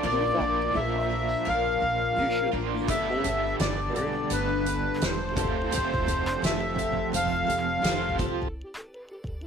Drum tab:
HH |--------|xxxxxxxx|xxxxxxxx|
SD |--------|--o---o-|--o---o-|
BD |--------|o------o|-------o|